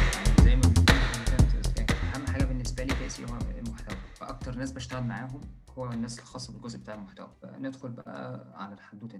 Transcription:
0.00 analog synth bass F1
0.13 closed hi-hat
0.25 analog synth bass F1, closed hi-hat
0.38 analog synth bass F2, kick, closed hi-hat
0.63 analog synth bass F2, closed hi-hat
0.76 analog synth bass F2, closed hi-hat
0.89 analog synth bass F1, kick, clap, closed hi-hat
1.01 analog synth bass F1
1.14 closed hi-hat
1.26 analog synth bass F1, closed hi-hat
1.39 analog synth bass F1, kick, closed hi-hat
1.64 analog synth bass F1, closed hi-hat
1.77 analog synth bass F1, closed hi-hat
1.89 analog synth bass F1, kick, clap, closed hi-hat
2.02 analog synth bass F2
2.15 closed hi-hat
2.27 analog synth bass F2, closed hi-hat
2.40 analog synth bass F1, kick, closed hi-hat
2.65 analog synth bass F1, closed hi-hat
2.78 analog synth bass F1, closed hi-hat
2.90 analog synth bass C2, kick, clap, closed hi-hat
3.03 analog synth bass F1
3.15 closed hi-hat
3.28 analog synth bass F1, closed hi-hat
3.41 analog synth bass D#1, kick, closed hi-hat
3.66 analog synth bass A#1, closed hi-hat
3.78 analog synth bass D#1, closed hi-hat
3.91 analog synth bass D#1, kick, clap, closed hi-hat
4.04 analog synth bass D#1
4.16 closed hi-hat
4.29 analog synth bass D#1, closed hi-hat
4.41 analog synth bass D#2, kick, closed hi-hat
4.67 analog synth bass D#2, closed hi-hat
4.79 analog synth bass D#2, closed hi-hat
4.92 analog synth bass D#1, kick, clap, closed hi-hat
5.04 analog synth bass D#1
5.17 closed hi-hat
5.30 analog synth bass D#1, closed hi-hat
5.42 analog synth bass C2, kick, closed hi-hat
5.68 analog synth bass C2, closed hi-hat
5.80 analog synth bass C2, closed hi-hat
5.93 analog synth bass C2, kick, clap, closed hi-hat
6.06 analog synth bass G1
6.18 closed hi-hat
6.31 analog synth bass G1, closed hi-hat
6.43 analog synth bass C2, kick, closed hi-hat
6.56 closed hi-hat
6.68 analog synth bass C2, clap, closed hi-hat
6.81 analog synth bass C2, closed hi-hat
6.94 analog synth bass G1, kick, clap, closed hi-hat
7.06 analog synth bass C2
7.19 closed hi-hat
7.31 analog synth bass C2, closed hi-hat

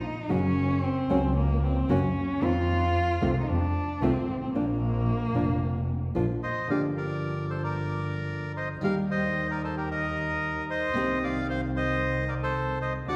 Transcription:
Already playing: cello D#4
0.23 cello D#4
0.29 double bass F#1, nylon-string guitar C#3 F#3 A#3 C#4 F#4, cello C#4
0.84 cello C4
1.09 double bass C#2, nylon-string guitar C#3 F#3 A#3 C#4 F#4
1.37 cello A#3
1.64 cello C4
1.89 double bass F#1, nylon-string guitar C#3 F#3 A#3 C#4 F#4, cello C#4
2.41 double bass F2, nylon-string guitar D#3 A#3 C4 F4, cello F4
3.21 double bass C2, nylon-string guitar C3 D#3 A3 C4 F4
3.41 cello D#4
3.48 double bass F2, cello D4
4.01 double bass C2, nylon-string guitar C3 D#3 A3 C4 F4, cello C4
4.28 double bass G#1
4.41 cello C4
4.54 double bass A#1, nylon-string guitar F3 A#3 D4 F4, cello A#3
5.34 double bass F1, nylon-string guitar F3 A#3 D4 F4
6.14 double bass A#1, nylon-string guitar F3 A#3 D4 F4
6.43 bandoneon C5 D#5
6.68 double bass G1, nylon-string guitar D3 F3 A#3 D4 G4, bandoneon D5 F5
6.97 bandoneon A#4 D5
7.50 bandoneon A4 C5
7.64 bandoneon A#4 D5
8.57 bandoneon C5 D#5
8.81 double bass D#2, nylon-string guitar D#3 G3 A#3 D#4, bandoneon A#4 F5
8.85 nylon-string guitar G4
9.11 bandoneon C5 D#5
9.51 bandoneon A#4 D5
9.64 bandoneon A4 C5
9.77 bandoneon G4 A#4
9.91 bandoneon A#4 D#5
10.70 bandoneon C5 D#5
10.93 double bass C2, nylon-string guitar C3 D#3 A#3 C4
10.97 nylon-string guitar G4
11.23 bandoneon D5 F5
11.49 bandoneon C5 F5
11.76 bandoneon C5 D#5
12.28 bandoneon A#4 D5
12.42 bandoneon A4 C5
12.81 bandoneon C5 D#5
13.06 double bass D2, nylon-string guitar D3 D4 F#4, bandoneon D5 F#5

